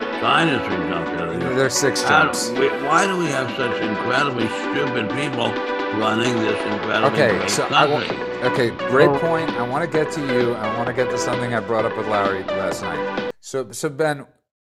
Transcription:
Already playing: C#3 A3 B3 C#4 E4 B4
0.01 E3 B3 C#4 A4, cross-stick
0.13 E3 B3 C#4 A4, closed hi-hat
0.25 closed hi-hat
0.37 closed hi-hat
0.48 closed hi-hat
0.60 closed hi-hat
0.70 B2 F#3 B3 D4 F#4 B4, snare, closed hi-hat, riser, shaker
0.83 cross-stick, closed hi-hat, shaker
0.94 open hi-hat
1.06 D4 F#4 B4, snare, closed hi-hat, shaker
1.18 closed hi-hat, shaker
1.29 closed hi-hat, shaker
1.41 D4 F#4 C#5, snare, open hi-hat
1.52 closed hi-hat, shaker
1.64 snare, closed hi-hat, shaker
1.75 D4 F#4 B4, closed hi-hat, shaker
1.87 cross-stick, open hi-hat
1.97 F#3 B3 D4 B4, shaker
2.10 D4 F#4 B4, closed hi-hat, shaker
2.21 closed hi-hat, shaker
2.33 snare, open hi-hat
2.45 closed hi-hat, shaker
2.55 E2 G3 B3 E4 G4 B4, snare, closed hi-hat, shaker
2.68 cross-stick, closed hi-hat, shaker
2.79 open hi-hat
2.91 E4 G4 B4, closed hi-hat, shaker
3.02 closed hi-hat, shaker
3.14 closed hi-hat, shaker
3.25 E4 G4 C#5, snare, open hi-hat
3.37 closed hi-hat, shaker
3.48 snare, closed hi-hat, shaker
3.60 E4 G4 B4, closed hi-hat, shaker
3.71 cross-stick, open hi-hat
3.82 G3 B3 E4 B4, snare, shaker
3.94 E4 G4 B4, closed hi-hat, shaker
4.06 closed hi-hat, shaker
4.18 snare, open hi-hat
4.29 closed hi-hat, shaker
4.39 G2 D3 G3 B3 D4 G4 B4, snare, closed hi-hat, shaker
4.52 closed hi-hat, shaker
4.64 snare, open hi-hat
4.75 D4 G4 B4, closed hi-hat, shaker
4.87 snare, closed hi-hat, shaker
4.98 closed hi-hat, shaker
5.10 D4 G4 D5, snare, open hi-hat
5.21 closed hi-hat, shaker
5.33 snare, closed hi-hat, shaker
5.45 D4 G4 B4, closed hi-hat, shaker
5.56 snare, open hi-hat
5.66 G3 B3 D4 B4, shaker
5.79 D4 G4 B4, snare, closed hi-hat, shaker
5.91 closed hi-hat, shaker
6.02 snare, open hi-hat
6.14 closed hi-hat, shaker
6.24 C#3 E3 A3 B3 C#4 E4 A4 B4, snare, closed hi-hat, shaker
6.37 snare, closed hi-hat, shaker
6.48 snare, open hi-hat
6.60 A3 B3 C#4 E4 B4, snare, shaker
6.71 snare, closed hi-hat, shaker
6.83 snare, closed hi-hat, shaker
6.95 A3 B3 C#4 E4 C#5, snare, open hi-hat
7.06 snare, shaker
7.18 snare, closed hi-hat, reverse cymbal, shaker
7.29 A3 B3 C#4 E4 B4, snare, closed hi-hat, shaker
7.41 snare, open hi-hat
7.51 E3 B3 C#4 A4, snare, shaker
8.10 B1 D4 F#4 B4, kick, closed hi-hat, crash, impact, shaker
8.21 cross-stick, closed hi-hat
8.33 open hi-hat, shaker
8.44 B1 D4 F#4 B4, closed hi-hat, shaker
8.56 kick, snare, closed hi-hat, shaker
8.79 B1 D4 F#4 C#5, open hi-hat, shaker
8.91 closed hi-hat, shaker
9.02 kick, closed hi-hat, shaker
9.14 B1 D4 F#4 B4, closed hi-hat
9.25 cross-stick, open hi-hat, shaker
9.37 closed hi-hat, shaker
9.48 B1 D4 F#4 B4, kick, snare, closed hi-hat, shaker
9.60 snare, closed hi-hat
9.71 open hi-hat, shaker
9.83 closed hi-hat, shaker
9.94 E1 E4 G4 B4, kick, closed hi-hat, shaker
10.06 cross-stick, closed hi-hat
10.18 open hi-hat, shaker
10.29 E1 E4 G4 B4, closed hi-hat, shaker
10.41 kick, snare, closed hi-hat, shaker
10.52 closed hi-hat
10.64 E1 E4 G4 C#5, open hi-hat, shaker
10.75 closed hi-hat, shaker
10.87 kick, closed hi-hat, shaker
10.98 E1 E4 G4 B4, closed hi-hat
11.10 cross-stick, open hi-hat, shaker
11.21 closed hi-hat, shaker
11.33 E1 E4 G4 B4, kick, snare, closed hi-hat, shaker
11.45 closed hi-hat
11.56 open hi-hat, shaker
11.68 closed hi-hat, shaker
11.79 G1 D4 G4 B4, kick, closed hi-hat, shaker
11.91 cross-stick, closed hi-hat
12.02 open hi-hat, shaker
12.14 G1 D4 G4 B4, closed hi-hat, shaker
12.25 kick, snare, closed hi-hat, shaker
12.48 G1 D4 G4 D5, open hi-hat, shaker
12.60 closed hi-hat, shaker
12.71 kick, closed hi-hat, shaker
12.83 G1 D4 G4 B4, closed hi-hat
12.94 cross-stick, open hi-hat, shaker
13.06 closed hi-hat, shaker
13.17 G1 D4 G4 B4, kick, snare, closed hi-hat, shaker

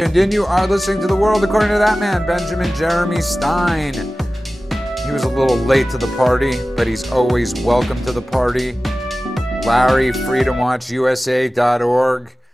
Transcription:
0.05 E1 G3 F#4 D5, kick, closed hi-hat
0.20 snare
0.31 closed hi-hat, open hi-hat
0.46 B1
0.57 D5, kick, snare, closed hi-hat
0.71 snare
0.83 E1, closed hi-hat, open hi-hat
0.97 G3 B3 D4 E4 F#4
1.09 E5, kick, closed hi-hat
1.23 E1 G3 B3 D4 E4 F#4
1.35 closed hi-hat, open hi-hat
1.49 G3 B3 D4 E4 F#4
1.60 E1 F#5, kick, snare, closed hi-hat
1.75 closed hi-hat
1.86 G3 B3 D4 E4 F#4, open hi-hat
2.12 E1 E5, kick, closed hi-hat
2.38 closed hi-hat, open hi-hat
2.53 B1
2.64 C#5, kick, snare, closed hi-hat
2.89 E1 D5, snare, closed hi-hat, open hi-hat
3.04 G3 B3 D4 E4 F#4
3.15 kick, closed hi-hat
3.30 E1 G3 B3 D4 E4 F#4
3.42 closed hi-hat, open hi-hat
3.56 G3 B3 D4 E4 F#4, snare
3.67 E1, kick, snare, closed hi-hat
3.82 snare
3.93 G3 B3 D4 E4 F#4, closed hi-hat, open hi-hat
4.19 A1 B3 G4 C#5, kick, closed hi-hat
4.33 snare
4.45 closed hi-hat, open hi-hat
4.59 E1
4.71 E5, kick, snare, closed hi-hat
4.85 snare
4.97 A1, closed hi-hat, open hi-hat
5.11 A3 B3 C#4 E4 G4
5.23 C#5, kick, closed hi-hat
5.37 A1 A3 B3 C#4 E4 G4
5.49 closed hi-hat, open hi-hat
5.62 A3 B3 C#4 E4 G4
5.74 A1 B4, kick, snare, closed hi-hat
5.89 closed hi-hat
6.00 A3 B3 C#4 E4 G4 B4, open hi-hat
6.26 A1, kick, closed hi-hat
6.52 closed hi-hat, open hi-hat
6.66 E1
6.78 kick, snare, closed hi-hat
7.04 A1, snare, closed hi-hat, open hi-hat
7.18 A3 B3 C#4 E4 G4
7.30 kick, closed hi-hat
7.43 A1 A3 B3 C#4 E4 G4
7.55 closed hi-hat, open hi-hat
7.69 A3 B3 C#4 E4 F#4, snare
7.81 A1, kick, snare, closed hi-hat
7.95 A3 B3 C#4 E4 F#4, snare
8.07 closed hi-hat, open hi-hat
8.32 E1 G3 F#4 D5, kick, closed hi-hat
8.47 snare
8.59 closed hi-hat, open hi-hat
8.73 B1
8.85 D5, kick, snare, closed hi-hat
8.99 snare
9.11 E1, closed hi-hat, open hi-hat
9.25 G3 B3 D4 E4 F#4
9.37 E5, kick, closed hi-hat
9.50 E1 G3 B3 D4 E4 F#4
9.62 closed hi-hat, open hi-hat
9.76 G3 B3 D4 E4 F#4
9.88 E1 F#5, kick, snare, closed hi-hat
10.03 closed hi-hat
10.14 G3 B3 D4 E4 F#4, open hi-hat
10.40 E1 E5, kick, closed hi-hat

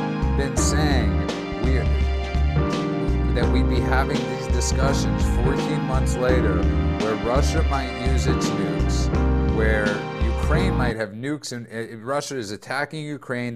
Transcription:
Already playing: D#3 G#3 A#3 C4 A#4 C5 G#5
0.22 C2, closed hi-hat
0.57 D#2 F3 G3 D4 D#4 G4 D5 F5, kick, closed hi-hat
0.91 D#2, kick, closed hi-hat
1.29 snare, closed hi-hat
1.52 muted fingered electric bass stroke
1.64 D2, kick, closed hi-hat
1.86 kick
2.01 kick, closed hi-hat
2.23 snare
2.35 D2, kick, closed hi-hat
2.56 D#3 F3 G3 D4
2.70 snare, closed hi-hat
3.08 B1, closed hi-hat
3.41 C2 D#3 G3 A#3 C4 A#4 C5 G5, kick, closed hi-hat
3.77 kick, closed hi-hat
4.14 snare, closed hi-hat
4.50 kick, open hi-hat
4.72 C2, kick
4.82 D#3 G#3 A#3 C4 G#5
4.86 A#1, closed hi-hat
5.20 G#1, kick, closed hi-hat
5.44 D#3 G#3 A#3 C4
5.56 snare, closed hi-hat
5.93 C2, closed hi-hat
6.29 D#2 F3 G3 D4 D#4 G4 D5 F5, kick, closed hi-hat
6.63 D#2, kick, closed hi-hat
7.00 snare, closed hi-hat
7.23 muted fingered electric bass stroke
7.36 D2, kick, closed hi-hat
7.57 kick
7.73 closed hi-hat
8.06 D2, kick, closed hi-hat
8.27 D#3 F3 G3 D4
8.41 snare, closed hi-hat
8.79 B1, closed hi-hat
9.13 C2 D#3 G3 A#3 C4 A#4 C5 G5, kick, closed hi-hat
9.49 kick, closed hi-hat
9.86 snare, closed hi-hat
10.21 kick, open hi-hat
10.43 C2, kick
10.54 D#3 G#3 A#3 C4 G#5
10.58 A#1, closed hi-hat

